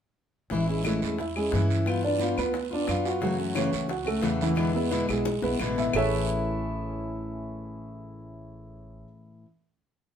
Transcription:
0.50 upright bass A1, steel-string acoustic guitar E3 G#3 C#4 E4, grand piano E3 E4, high bongo, long guiro
0.68 steel-string acoustic guitar G#3 C#4 E4
0.84 steel-string acoustic guitar E3 G#3 C#4 E4, grand piano A3 A4, high bongo, short guiro, claves
1.02 upright bass E2, steel-string acoustic guitar G#3 C#4 E4, short guiro
1.19 grand piano E4 E5, muted steel-string acoustic guitar stroke, high bongo, long guiro
1.36 grand piano G#3 G#4, steel-string acoustic guitar G#3 C#4 E4, claves
1.52 upright bass G2, steel-string acoustic guitar E3 C#4 E4, high bongo, low bongo, short guiro
1.71 short guiro
1.86 steel-string acoustic guitar G3 B3 F4, high bongo, long guiro, claves
2.02 steel-string acoustic guitar B3 F4, grand piano D4 D5, high bongo
2.19 steel-string acoustic guitar G3 B3 F4, high bongo, short guiro
2.37 upright bass D2, grand piano B3 B4, steel-string acoustic guitar B3 F4, high bongo, short guiro, claves
2.54 muted steel-string acoustic guitar stroke, high bongo, long guiro
2.71 steel-string acoustic guitar B3 F4, grand piano D4 D5
2.88 upright bass F#2, steel-string acoustic guitar B3 F4, high bongo, low bongo, short guiro, claves
3.05 grand piano F#4 F#5, high bongo, short guiro
3.21 steel-string acoustic guitar C#3 E3 A3 C#4 F#4, grand piano F#3 F#4, high bongo, long guiro
3.39 steel-string acoustic guitar A3 C#4 F#4
3.55 steel-string acoustic guitar C#3 E3 A3 C#4 F#4, grand piano C#4 C#5, high bongo, short guiro, claves
3.71 upright bass C#2, steel-string acoustic guitar A3 C#4 F#4, short guiro
3.89 grand piano F#4 F#5, muted steel-string acoustic guitar stroke, high bongo, long guiro
4.05 steel-string acoustic guitar A3 C#4 F#4, grand piano A3 A4, claves
4.21 upright bass E2, steel-string acoustic guitar C#3 E3 A3 C#4 F#4, high bongo, low bongo, short guiro
4.41 grand piano E3 E4, short guiro
4.55 steel-string acoustic guitar B2 D3 G#3 B3 E4, high bongo, long guiro, claves
4.74 steel-string acoustic guitar G#3 B3 E4, grand piano B3 B4, high bongo
4.90 steel-string acoustic guitar B2 D3 G#3 B3 E4, high bongo, short guiro
5.08 upright bass B1, steel-string acoustic guitar G#3 B3 E4, grand piano G#3 G#4, high bongo, short guiro, claves
5.25 muted steel-string acoustic guitar stroke, high bongo, long guiro
5.42 upright bass B1, steel-string acoustic guitar G#3 B3 E4, grand piano B3 B4, low bongo
5.59 upright bass A1, steel-string acoustic guitar B2 D3 G#3 B3 E4, low bongo, short guiro, claves
5.76 grand piano E4 E5, low bongo, short guiro
5.93 upright bass A1, steel-string acoustic guitar A2 E3 C#4 E4, grand piano E4 G#4 A4 C#5 E5, low bongo, long guiro, claves

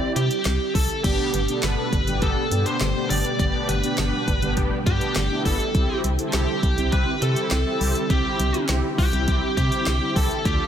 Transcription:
Already playing: string machine D3 G3 C4 E4 G4, analog polysynth C4 E4 G4, lead electric guitar D5
0.16 fm bass C3, lead electric guitar G4, closed hi-hat
0.31 closed hi-hat
0.45 fm bass C2, snare, clap, closed hi-hat
0.75 fm bass C2, lead electric guitar A4, kick, open hi-hat
0.90 closed hi-hat
1.04 fm bass G1, string machine B2 D3 G3 A3 G4, analog polysynth B3 D4 G4, lead electric guitar G4, kick, closed hi-hat, crash
1.34 fm bass G1, closed hi-hat
1.48 analog polysynth B3 D4 A4, closed hi-hat
1.63 fm bass G1, lead electric guitar B4, snare, clap, closed hi-hat
1.93 fm bass G1, kick, closed hi-hat
2.07 fm bass G1, analog polysynth B3 D4 G4, closed hi-hat
2.22 fm bass G1, lead electric guitar A4, kick, closed hi-hat
2.51 fm bass G2, analog polysynth B3 D4 G4, closed hi-hat
2.66 lead electric guitar C5, closed hi-hat
2.81 fm bass G1, snare, clap, closed hi-hat
2.96 analog polysynth B3 D4 G4
3.10 fm bass G1, lead electric guitar D5, open hi-hat
3.25 closed hi-hat
3.39 fm bass G1, analog polysynth B3 D4 G4, lead electric guitar D5, kick, closed hi-hat
3.69 fm bass G1, lead electric guitar B4, closed hi-hat
3.83 analog polysynth B3 D4 G4, closed hi-hat
3.98 fm bass G1, snare, clap, closed hi-hat
4.28 fm bass G1, kick, closed hi-hat
4.42 fm bass G1, analog polysynth B3 D4 G4, closed hi-hat
4.57 fm bass G1, kick, closed hi-hat
4.87 fm bass G2, analog polysynth B3 D4 G4, lead electric guitar G4, kick, closed hi-hat
5.01 closed hi-hat
5.16 fm bass G1, snare, clap, closed hi-hat
5.31 analog polysynth B3 D4 E4
5.45 fm bass G1, lead electric guitar A4, kick, open hi-hat
5.60 closed hi-hat
5.75 fm bass C2, string machine G3 C4 E4, analog polysynth C4 E4 G4, kick, closed hi-hat
6.04 fm bass C2, closed hi-hat
6.19 analog polysynth C4 E4 A4, closed hi-hat
6.33 fm bass C2, lead electric guitar G4, snare, clap, closed hi-hat
6.63 fm bass C2, kick, closed hi-hat
6.78 fm bass C2, analog polysynth C4 E4 G4, closed hi-hat
6.92 fm bass C2, lead electric guitar B4, kick, closed hi-hat
7.22 fm bass C3, analog polysynth C4 E4 G4, lead electric guitar A4, closed hi-hat
7.36 closed hi-hat
7.51 fm bass C2, snare, clap, closed hi-hat
7.66 analog polysynth C4 E4 G4
7.81 fm bass C2, open hi-hat
7.95 closed hi-hat
8.10 fm bass C2, analog polysynth C4 E4 G4, lead electric guitar G4, kick, closed hi-hat
8.39 fm bass C2, closed hi-hat
8.54 analog polysynth C4 E4 G4, closed hi-hat
8.69 fm bass C2, snare, clap, closed hi-hat
8.98 fm bass C2, lead electric guitar G4, kick, open hi-hat
9.13 fm bass C2, analog polysynth C4 E4 G4, closed hi-hat
9.28 fm bass C2, kick, closed hi-hat
9.57 fm bass C3, analog polysynth C4 E4 G4, lead electric guitar G4, kick, closed hi-hat
9.72 closed hi-hat
9.87 fm bass C2, snare, clap, closed hi-hat
10.01 analog polysynth C4 E4 G4
10.16 fm bass C2, lead electric guitar A4, kick, open hi-hat
10.31 closed hi-hat
10.45 fm bass D2, string machine F3 A3 F4 A4, analog polysynth D4 F4 A4, lead electric guitar G4, kick, closed hi-hat

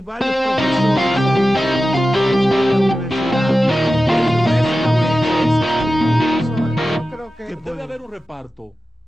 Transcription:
0.21 lead electric guitar C4 C5
0.58 overdriven electric guitar C3 G3 C4, lead electric guitar D#4 D#5
0.77 overdriven electric guitar C3 G3
0.96 overdriven electric guitar C3 G3 C4, lead electric guitar F4 F5
1.16 overdriven electric guitar C3 G3, lead electric guitar G4 G5
1.36 overdriven electric guitar C3 G3
1.55 overdriven electric guitar C3 G3 C4, lead electric guitar D#5
1.59 lead electric guitar D#4
1.75 overdriven electric guitar C3 G3
1.94 overdriven electric guitar C3 G3, lead electric guitar F4 F5
2.13 overdriven electric guitar C3 G3 C4, lead electric guitar G4 G5
2.33 overdriven electric guitar C3 G3
2.51 overdriven electric guitar C3 G3 C4
2.71 overdriven electric guitar C3 G3
2.91 overdriven electric guitar C3 G3
3.11 overdriven electric guitar C3 G3 C4
3.30 overdriven electric guitar C3 G3, lead electric guitar C4 C5
3.49 overdriven electric guitar C3 G3
3.68 overdriven electric guitar D#2 A#2 D#3, lead electric guitar D#4 D#5
3.89 overdriven electric guitar D#2 A#2
4.07 overdriven electric guitar D#2 A#2 D#3, lead electric guitar F4 F5
4.27 overdriven electric guitar D#2 A#2, lead electric guitar F4 F5
4.46 overdriven electric guitar D#2 A#2, lead electric guitar D#4 D#5
4.64 overdriven electric guitar D#2 A#2 D#3
4.84 overdriven electric guitar D#2 A#2
5.03 overdriven electric guitar D#2 A#2
5.23 overdriven electric guitar D#2 A#2 D#3
5.43 overdriven electric guitar D#2 A#2
5.62 overdriven electric guitar D#2 A#2 D#3
5.80 overdriven electric guitar D#2 A#2
6.01 overdriven electric guitar D#2 A#2
6.20 overdriven electric guitar D#2 A#2 D#3
6.40 overdriven electric guitar D#2 A#2
6.57 overdriven electric guitar D#2 A#2
6.77 overdriven electric guitar D#2 A#2 D#3 G3 A#3 D#4

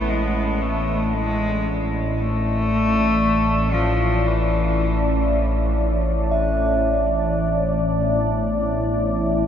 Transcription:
Already playing: synth drone A1, cello A3, ambient pad E4 D5 A5, singing bowl B5
0.09 cello G#3
0.61 cello A3
1.13 cello G#3
2.17 cello A3
3.73 cello F3
4.26 cello E3
6.31 ambient pad A2, singing bowl E5
6.82 ambient pad E4
7.17 ambient pad B3
8.67 ambient pad A4

